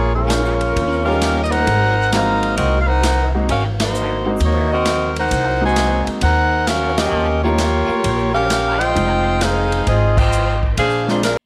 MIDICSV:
0, 0, Header, 1, 6, 480
1, 0, Start_track
1, 0, Tempo, 455235
1, 1760, Time_signature, 4, 2, 24, 8
1, 11993, End_track
2, 0, Start_track
2, 0, Title_t, "Saxophone section"
2, 0, Program_c, 0, 65
2, 0, Note_on_c, 0, 58, 77
2, 0, Note_on_c, 0, 65, 72
2, 0, Note_on_c, 0, 68, 71
2, 0, Note_on_c, 0, 73, 84
2, 141, Note_off_c, 0, 65, 0
2, 154, Note_on_c, 0, 65, 74
2, 159, Note_on_c, 0, 56, 68
2, 160, Note_on_c, 0, 61, 69
2, 164, Note_on_c, 0, 70, 81
2, 168, Note_off_c, 0, 58, 0
2, 168, Note_off_c, 0, 73, 0
2, 171, Note_off_c, 0, 68, 0
2, 756, Note_off_c, 0, 56, 0
2, 1075, Note_off_c, 0, 65, 0
2, 1079, Note_off_c, 0, 61, 0
2, 1081, Note_off_c, 0, 70, 0
2, 1112, Note_on_c, 0, 67, 84
2, 1113, Note_on_c, 0, 70, 84
2, 1115, Note_on_c, 0, 61, 81
2, 1117, Note_on_c, 0, 77, 95
2, 1498, Note_off_c, 0, 67, 0
2, 1498, Note_off_c, 0, 70, 0
2, 1499, Note_off_c, 0, 61, 0
2, 1500, Note_off_c, 0, 77, 0
2, 1517, Note_on_c, 0, 75, 70
2, 1586, Note_on_c, 0, 70, 82
2, 1589, Note_on_c, 0, 63, 81
2, 1590, Note_on_c, 0, 72, 81
2, 1593, Note_on_c, 0, 78, 99
2, 1609, Note_off_c, 0, 75, 0
2, 2223, Note_off_c, 0, 63, 0
2, 2224, Note_off_c, 0, 70, 0
2, 2226, Note_off_c, 0, 72, 0
2, 2233, Note_off_c, 0, 78, 0
2, 2235, Note_on_c, 0, 63, 78
2, 2236, Note_on_c, 0, 70, 86
2, 2238, Note_on_c, 0, 72, 85
2, 2242, Note_on_c, 0, 77, 91
2, 2698, Note_off_c, 0, 70, 0
2, 2711, Note_on_c, 0, 70, 79
2, 2715, Note_on_c, 0, 60, 79
2, 2716, Note_off_c, 0, 63, 0
2, 2717, Note_off_c, 0, 72, 0
2, 2719, Note_off_c, 0, 77, 0
2, 2719, Note_on_c, 0, 75, 88
2, 2721, Note_on_c, 0, 66, 76
2, 2921, Note_off_c, 0, 70, 0
2, 2923, Note_off_c, 0, 60, 0
2, 2925, Note_off_c, 0, 75, 0
2, 2926, Note_off_c, 0, 66, 0
2, 2965, Note_on_c, 0, 77, 62
2, 3030, Note_on_c, 0, 70, 71
2, 3030, Note_on_c, 0, 72, 76
2, 3035, Note_on_c, 0, 78, 82
2, 3040, Note_on_c, 0, 63, 71
2, 3052, Note_off_c, 0, 77, 0
2, 3453, Note_off_c, 0, 70, 0
2, 3453, Note_off_c, 0, 72, 0
2, 3456, Note_off_c, 0, 78, 0
2, 3458, Note_off_c, 0, 63, 0
2, 3691, Note_on_c, 0, 77, 83
2, 3695, Note_on_c, 0, 61, 70
2, 3696, Note_on_c, 0, 66, 70
2, 3700, Note_on_c, 0, 70, 69
2, 3833, Note_off_c, 0, 77, 0
2, 3836, Note_off_c, 0, 61, 0
2, 3836, Note_off_c, 0, 66, 0
2, 3840, Note_off_c, 0, 70, 0
2, 4019, Note_on_c, 0, 58, 70
2, 4019, Note_on_c, 0, 66, 66
2, 4020, Note_on_c, 0, 72, 82
2, 4026, Note_on_c, 0, 63, 65
2, 4602, Note_off_c, 0, 58, 0
2, 4602, Note_off_c, 0, 66, 0
2, 4603, Note_off_c, 0, 72, 0
2, 4606, Note_off_c, 0, 63, 0
2, 4681, Note_on_c, 0, 66, 72
2, 4684, Note_on_c, 0, 63, 74
2, 4685, Note_on_c, 0, 58, 74
2, 4688, Note_on_c, 0, 73, 83
2, 4974, Note_off_c, 0, 66, 0
2, 4981, Note_off_c, 0, 63, 0
2, 4981, Note_on_c, 0, 60, 79
2, 4982, Note_off_c, 0, 58, 0
2, 4983, Note_on_c, 0, 75, 86
2, 4984, Note_off_c, 0, 73, 0
2, 4987, Note_on_c, 0, 66, 78
2, 4994, Note_on_c, 0, 70, 74
2, 5416, Note_off_c, 0, 60, 0
2, 5417, Note_off_c, 0, 75, 0
2, 5419, Note_off_c, 0, 66, 0
2, 5423, Note_off_c, 0, 70, 0
2, 5480, Note_on_c, 0, 63, 77
2, 5480, Note_on_c, 0, 70, 86
2, 5480, Note_on_c, 0, 72, 81
2, 5481, Note_on_c, 0, 78, 92
2, 5938, Note_off_c, 0, 63, 0
2, 5938, Note_off_c, 0, 70, 0
2, 5938, Note_off_c, 0, 72, 0
2, 5939, Note_off_c, 0, 78, 0
2, 5960, Note_on_c, 0, 66, 80
2, 5960, Note_on_c, 0, 72, 80
2, 5965, Note_on_c, 0, 75, 79
2, 5965, Note_on_c, 0, 80, 95
2, 6386, Note_off_c, 0, 66, 0
2, 6386, Note_off_c, 0, 72, 0
2, 6389, Note_off_c, 0, 75, 0
2, 6389, Note_off_c, 0, 80, 0
2, 6566, Note_on_c, 0, 78, 88
2, 6569, Note_on_c, 0, 70, 76
2, 6569, Note_on_c, 0, 72, 74
2, 6573, Note_on_c, 0, 63, 75
2, 7007, Note_off_c, 0, 78, 0
2, 7009, Note_off_c, 0, 70, 0
2, 7009, Note_off_c, 0, 72, 0
2, 7010, Note_off_c, 0, 63, 0
2, 7037, Note_on_c, 0, 66, 76
2, 7038, Note_on_c, 0, 61, 70
2, 7038, Note_on_c, 0, 70, 75
2, 7040, Note_on_c, 0, 77, 86
2, 7354, Note_off_c, 0, 70, 0
2, 7355, Note_off_c, 0, 61, 0
2, 7359, Note_off_c, 0, 66, 0
2, 7360, Note_off_c, 0, 77, 0
2, 7363, Note_on_c, 0, 67, 72
2, 7363, Note_on_c, 0, 75, 85
2, 7366, Note_on_c, 0, 70, 70
2, 7368, Note_on_c, 0, 61, 76
2, 7829, Note_off_c, 0, 67, 0
2, 7838, Note_on_c, 0, 65, 71
2, 7841, Note_off_c, 0, 75, 0
2, 7841, Note_on_c, 0, 67, 73
2, 7843, Note_off_c, 0, 61, 0
2, 7843, Note_off_c, 0, 70, 0
2, 7846, Note_on_c, 0, 73, 89
2, 7847, Note_on_c, 0, 58, 74
2, 8757, Note_off_c, 0, 65, 0
2, 8759, Note_off_c, 0, 67, 0
2, 8762, Note_off_c, 0, 58, 0
2, 8762, Note_off_c, 0, 73, 0
2, 8800, Note_on_c, 0, 61, 79
2, 8802, Note_on_c, 0, 77, 94
2, 8803, Note_on_c, 0, 67, 78
2, 8803, Note_on_c, 0, 70, 78
2, 9247, Note_off_c, 0, 61, 0
2, 9248, Note_off_c, 0, 70, 0
2, 9248, Note_off_c, 0, 77, 0
2, 9249, Note_off_c, 0, 67, 0
2, 9271, Note_on_c, 0, 75, 84
2, 9272, Note_on_c, 0, 65, 85
2, 9275, Note_on_c, 0, 79, 98
2, 9277, Note_on_c, 0, 72, 88
2, 9914, Note_off_c, 0, 75, 0
2, 9915, Note_off_c, 0, 65, 0
2, 9916, Note_off_c, 0, 79, 0
2, 9917, Note_off_c, 0, 72, 0
2, 9939, Note_on_c, 0, 68, 81
2, 9940, Note_on_c, 0, 72, 79
2, 9943, Note_on_c, 0, 63, 77
2, 9944, Note_on_c, 0, 77, 94
2, 10406, Note_off_c, 0, 68, 0
2, 10411, Note_off_c, 0, 72, 0
2, 10412, Note_off_c, 0, 63, 0
2, 10412, Note_off_c, 0, 77, 0
2, 10419, Note_on_c, 0, 68, 73
2, 10425, Note_on_c, 0, 60, 75
2, 10426, Note_on_c, 0, 75, 85
2, 10433, Note_on_c, 0, 65, 75
2, 10711, Note_off_c, 0, 68, 0
2, 10714, Note_off_c, 0, 60, 0
2, 10715, Note_off_c, 0, 75, 0
2, 10719, Note_off_c, 0, 65, 0
2, 10736, Note_on_c, 0, 72, 77
2, 10736, Note_on_c, 0, 75, 76
2, 10741, Note_on_c, 0, 65, 76
2, 10741, Note_on_c, 0, 79, 90
2, 11211, Note_off_c, 0, 72, 0
2, 11211, Note_off_c, 0, 75, 0
2, 11213, Note_off_c, 0, 65, 0
2, 11213, Note_off_c, 0, 79, 0
2, 11369, Note_on_c, 0, 68, 88
2, 11370, Note_on_c, 0, 62, 84
2, 11373, Note_on_c, 0, 72, 80
2, 11375, Note_on_c, 0, 77, 93
2, 11667, Note_off_c, 0, 62, 0
2, 11667, Note_off_c, 0, 68, 0
2, 11669, Note_off_c, 0, 72, 0
2, 11670, Note_off_c, 0, 77, 0
2, 11696, Note_on_c, 0, 56, 73
2, 11700, Note_on_c, 0, 72, 88
2, 11706, Note_on_c, 0, 62, 74
2, 11707, Note_on_c, 0, 65, 73
2, 11838, Note_off_c, 0, 56, 0
2, 11840, Note_off_c, 0, 72, 0
2, 11843, Note_off_c, 0, 62, 0
2, 11843, Note_off_c, 0, 65, 0
2, 11854, Note_on_c, 0, 65, 80
2, 11859, Note_on_c, 0, 56, 77
2, 11860, Note_on_c, 0, 70, 91
2, 11861, Note_on_c, 0, 62, 78
2, 11993, Note_off_c, 0, 56, 0
2, 11993, Note_off_c, 0, 62, 0
2, 11993, Note_off_c, 0, 65, 0
2, 11993, Note_off_c, 0, 70, 0
2, 11993, End_track
3, 0, Start_track
3, 0, Title_t, "Grand piano"
3, 0, Program_c, 1, 0
3, 1120, Note_on_c, 1, 55, 59
3, 1124, Note_on_c, 1, 61, 58
3, 1126, Note_on_c, 1, 58, 55
3, 1129, Note_on_c, 1, 63, 54
3, 1131, Note_on_c, 1, 65, 69
3, 1726, Note_off_c, 1, 55, 0
3, 1728, Note_off_c, 1, 61, 0
3, 1729, Note_off_c, 1, 58, 0
3, 1731, Note_off_c, 1, 63, 0
3, 1732, Note_off_c, 1, 65, 0
3, 2241, Note_on_c, 1, 56, 59
3, 2242, Note_on_c, 1, 58, 50
3, 2243, Note_on_c, 1, 60, 55
3, 2246, Note_on_c, 1, 63, 50
3, 2251, Note_on_c, 1, 66, 66
3, 2976, Note_off_c, 1, 56, 0
3, 2977, Note_off_c, 1, 58, 0
3, 2977, Note_off_c, 1, 60, 0
3, 2979, Note_off_c, 1, 63, 0
3, 2981, Note_off_c, 1, 66, 0
3, 3527, Note_on_c, 1, 58, 50
3, 3527, Note_on_c, 1, 63, 52
3, 3528, Note_on_c, 1, 56, 59
3, 3530, Note_on_c, 1, 66, 59
3, 3534, Note_on_c, 1, 60, 48
3, 3664, Note_off_c, 1, 56, 0
3, 3664, Note_off_c, 1, 58, 0
3, 3664, Note_off_c, 1, 63, 0
3, 3665, Note_off_c, 1, 66, 0
3, 3667, Note_off_c, 1, 60, 0
3, 4490, Note_on_c, 1, 58, 54
3, 4491, Note_on_c, 1, 56, 54
3, 4491, Note_on_c, 1, 60, 53
3, 4492, Note_on_c, 1, 63, 51
3, 4495, Note_on_c, 1, 66, 59
3, 4625, Note_off_c, 1, 56, 0
3, 4625, Note_off_c, 1, 58, 0
3, 4625, Note_off_c, 1, 60, 0
3, 4625, Note_off_c, 1, 63, 0
3, 4627, Note_off_c, 1, 66, 0
3, 5914, Note_on_c, 1, 60, 55
3, 5916, Note_on_c, 1, 56, 58
3, 5917, Note_on_c, 1, 58, 52
3, 5920, Note_on_c, 1, 63, 51
3, 5923, Note_on_c, 1, 66, 65
3, 6521, Note_off_c, 1, 60, 0
3, 6522, Note_off_c, 1, 56, 0
3, 6523, Note_off_c, 1, 58, 0
3, 6524, Note_off_c, 1, 63, 0
3, 6525, Note_off_c, 1, 66, 0
3, 7849, Note_on_c, 1, 53, 56
3, 7854, Note_on_c, 1, 61, 50
3, 7855, Note_on_c, 1, 67, 58
3, 7856, Note_on_c, 1, 58, 49
3, 7856, Note_on_c, 1, 63, 51
3, 7985, Note_off_c, 1, 53, 0
3, 7988, Note_off_c, 1, 58, 0
3, 7988, Note_off_c, 1, 61, 0
3, 7988, Note_off_c, 1, 63, 0
3, 7988, Note_off_c, 1, 67, 0
3, 9435, Note_on_c, 1, 56, 49
3, 9436, Note_on_c, 1, 53, 54
3, 9438, Note_on_c, 1, 63, 47
3, 9439, Note_on_c, 1, 60, 49
3, 9444, Note_on_c, 1, 79, 54
3, 10785, Note_off_c, 1, 56, 0
3, 10786, Note_off_c, 1, 53, 0
3, 10787, Note_off_c, 1, 60, 0
3, 10787, Note_off_c, 1, 63, 0
3, 10790, Note_off_c, 1, 79, 0
3, 11683, Note_on_c, 1, 56, 55
3, 11685, Note_on_c, 1, 58, 53
3, 11685, Note_on_c, 1, 65, 61
3, 11689, Note_on_c, 1, 60, 48
3, 11689, Note_on_c, 1, 62, 52
3, 11826, Note_off_c, 1, 56, 0
3, 11827, Note_off_c, 1, 58, 0
3, 11827, Note_off_c, 1, 65, 0
3, 11829, Note_off_c, 1, 60, 0
3, 11829, Note_off_c, 1, 62, 0
3, 11993, End_track
4, 0, Start_track
4, 0, Title_t, "Upright bass"
4, 0, Program_c, 2, 32
4, 0, Note_on_c, 2, 34, 84
4, 754, Note_off_c, 2, 34, 0
4, 803, Note_on_c, 2, 39, 87
4, 1718, Note_off_c, 2, 39, 0
4, 1760, Note_on_c, 2, 32, 82
4, 2675, Note_off_c, 2, 32, 0
4, 2716, Note_on_c, 2, 36, 87
4, 3633, Note_off_c, 2, 36, 0
4, 3682, Note_on_c, 2, 32, 82
4, 4595, Note_off_c, 2, 32, 0
4, 4639, Note_on_c, 2, 39, 88
4, 5554, Note_off_c, 2, 39, 0
4, 5599, Note_on_c, 2, 36, 82
4, 6357, Note_off_c, 2, 36, 0
4, 6559, Note_on_c, 2, 39, 92
4, 7475, Note_off_c, 2, 39, 0
4, 7510, Note_on_c, 2, 39, 88
4, 8274, Note_off_c, 2, 39, 0
4, 8478, Note_on_c, 2, 34, 86
4, 9397, Note_off_c, 2, 34, 0
4, 9443, Note_on_c, 2, 29, 82
4, 10360, Note_off_c, 2, 29, 0
4, 10405, Note_on_c, 2, 32, 87
4, 11322, Note_off_c, 2, 32, 0
4, 11363, Note_on_c, 2, 34, 84
4, 11962, Note_off_c, 2, 34, 0
4, 11993, End_track
5, 0, Start_track
5, 0, Title_t, "Muted upright bass strokes"
5, 6398, Note_on_c, 9, 29, 41
5, 6504, Note_off_c, 9, 29, 0
5, 8311, Note_on_c, 9, 29, 38
5, 8416, Note_off_c, 9, 29, 0
5, 11993, End_track
6, 0, Start_track
6, 0, Title_t, "Drums"
6, 315, Note_on_c, 9, 44, 58
6, 315, Note_on_c, 9, 51, 64
6, 318, Note_on_c, 9, 38, 64
6, 420, Note_off_c, 9, 44, 0
6, 420, Note_off_c, 9, 51, 0
6, 423, Note_off_c, 9, 38, 0
6, 640, Note_on_c, 9, 51, 39
6, 746, Note_off_c, 9, 51, 0
6, 805, Note_on_c, 9, 36, 32
6, 807, Note_on_c, 9, 51, 50
6, 911, Note_off_c, 9, 36, 0
6, 912, Note_off_c, 9, 51, 0
6, 1281, Note_on_c, 9, 44, 50
6, 1281, Note_on_c, 9, 51, 64
6, 1285, Note_on_c, 9, 38, 62
6, 1387, Note_off_c, 9, 44, 0
6, 1387, Note_off_c, 9, 51, 0
6, 1390, Note_off_c, 9, 38, 0
6, 1604, Note_on_c, 9, 51, 44
6, 1710, Note_off_c, 9, 51, 0
6, 1762, Note_on_c, 9, 36, 32
6, 1762, Note_on_c, 9, 51, 53
6, 1868, Note_off_c, 9, 36, 0
6, 1868, Note_off_c, 9, 51, 0
6, 2240, Note_on_c, 9, 44, 54
6, 2240, Note_on_c, 9, 51, 65
6, 2243, Note_on_c, 9, 38, 58
6, 2345, Note_off_c, 9, 44, 0
6, 2345, Note_off_c, 9, 51, 0
6, 2348, Note_off_c, 9, 38, 0
6, 2559, Note_on_c, 9, 51, 41
6, 2665, Note_off_c, 9, 51, 0
6, 2714, Note_on_c, 9, 51, 55
6, 2719, Note_on_c, 9, 36, 31
6, 2820, Note_off_c, 9, 51, 0
6, 2825, Note_off_c, 9, 36, 0
6, 3198, Note_on_c, 9, 44, 59
6, 3198, Note_on_c, 9, 51, 67
6, 3201, Note_on_c, 9, 38, 62
6, 3304, Note_off_c, 9, 44, 0
6, 3304, Note_off_c, 9, 51, 0
6, 3307, Note_off_c, 9, 38, 0
6, 3679, Note_on_c, 9, 51, 55
6, 3681, Note_on_c, 9, 36, 31
6, 3784, Note_off_c, 9, 51, 0
6, 3786, Note_off_c, 9, 36, 0
6, 4004, Note_on_c, 9, 51, 70
6, 4007, Note_on_c, 9, 38, 80
6, 4109, Note_off_c, 9, 51, 0
6, 4113, Note_off_c, 9, 38, 0
6, 4157, Note_on_c, 9, 44, 59
6, 4263, Note_off_c, 9, 44, 0
6, 4642, Note_on_c, 9, 36, 29
6, 4643, Note_on_c, 9, 51, 55
6, 4747, Note_off_c, 9, 36, 0
6, 4748, Note_off_c, 9, 51, 0
6, 5118, Note_on_c, 9, 44, 47
6, 5118, Note_on_c, 9, 51, 62
6, 5121, Note_on_c, 9, 38, 63
6, 5224, Note_off_c, 9, 44, 0
6, 5224, Note_off_c, 9, 51, 0
6, 5227, Note_off_c, 9, 38, 0
6, 5443, Note_on_c, 9, 51, 43
6, 5549, Note_off_c, 9, 51, 0
6, 5600, Note_on_c, 9, 36, 30
6, 5600, Note_on_c, 9, 51, 63
6, 5705, Note_off_c, 9, 51, 0
6, 5706, Note_off_c, 9, 36, 0
6, 6075, Note_on_c, 9, 44, 48
6, 6075, Note_on_c, 9, 51, 64
6, 6078, Note_on_c, 9, 38, 60
6, 6180, Note_off_c, 9, 44, 0
6, 6180, Note_off_c, 9, 51, 0
6, 6184, Note_off_c, 9, 38, 0
6, 6400, Note_on_c, 9, 51, 42
6, 6505, Note_off_c, 9, 51, 0
6, 6550, Note_on_c, 9, 51, 58
6, 6556, Note_on_c, 9, 36, 32
6, 6656, Note_off_c, 9, 51, 0
6, 6661, Note_off_c, 9, 36, 0
6, 7034, Note_on_c, 9, 44, 51
6, 7034, Note_on_c, 9, 51, 66
6, 7037, Note_on_c, 9, 38, 64
6, 7140, Note_off_c, 9, 44, 0
6, 7140, Note_off_c, 9, 51, 0
6, 7143, Note_off_c, 9, 38, 0
6, 7356, Note_on_c, 9, 51, 61
6, 7359, Note_on_c, 9, 38, 78
6, 7461, Note_off_c, 9, 51, 0
6, 7465, Note_off_c, 9, 38, 0
6, 7996, Note_on_c, 9, 44, 50
6, 7996, Note_on_c, 9, 51, 62
6, 7999, Note_on_c, 9, 38, 62
6, 8101, Note_off_c, 9, 44, 0
6, 8101, Note_off_c, 9, 51, 0
6, 8104, Note_off_c, 9, 38, 0
6, 8479, Note_on_c, 9, 51, 62
6, 8482, Note_on_c, 9, 36, 30
6, 8584, Note_off_c, 9, 51, 0
6, 8588, Note_off_c, 9, 36, 0
6, 8963, Note_on_c, 9, 44, 58
6, 8963, Note_on_c, 9, 51, 67
6, 8966, Note_on_c, 9, 38, 65
6, 9069, Note_off_c, 9, 44, 0
6, 9069, Note_off_c, 9, 51, 0
6, 9072, Note_off_c, 9, 38, 0
6, 9289, Note_on_c, 9, 51, 45
6, 9395, Note_off_c, 9, 51, 0
6, 9446, Note_on_c, 9, 36, 33
6, 9450, Note_on_c, 9, 51, 51
6, 9551, Note_off_c, 9, 36, 0
6, 9556, Note_off_c, 9, 51, 0
6, 9922, Note_on_c, 9, 44, 48
6, 9922, Note_on_c, 9, 51, 67
6, 9925, Note_on_c, 9, 38, 64
6, 10027, Note_off_c, 9, 44, 0
6, 10027, Note_off_c, 9, 51, 0
6, 10030, Note_off_c, 9, 38, 0
6, 10250, Note_on_c, 9, 51, 40
6, 10356, Note_off_c, 9, 51, 0
6, 10404, Note_on_c, 9, 51, 51
6, 10405, Note_on_c, 9, 36, 30
6, 10509, Note_off_c, 9, 51, 0
6, 10510, Note_off_c, 9, 36, 0
6, 10727, Note_on_c, 9, 36, 83
6, 10731, Note_on_c, 9, 49, 75
6, 10832, Note_off_c, 9, 36, 0
6, 10836, Note_off_c, 9, 49, 0
6, 10882, Note_on_c, 9, 44, 54
6, 10988, Note_off_c, 9, 44, 0
6, 11207, Note_on_c, 9, 36, 52
6, 11312, Note_off_c, 9, 36, 0
6, 11360, Note_on_c, 9, 51, 59
6, 11363, Note_on_c, 9, 36, 31
6, 11466, Note_off_c, 9, 51, 0
6, 11468, Note_off_c, 9, 36, 0
6, 11685, Note_on_c, 9, 38, 35
6, 11791, Note_off_c, 9, 38, 0
6, 11843, Note_on_c, 9, 44, 56
6, 11843, Note_on_c, 9, 51, 66
6, 11846, Note_on_c, 9, 38, 63
6, 11948, Note_off_c, 9, 44, 0
6, 11948, Note_off_c, 9, 51, 0
6, 11951, Note_off_c, 9, 38, 0
6, 11993, End_track
0, 0, End_of_file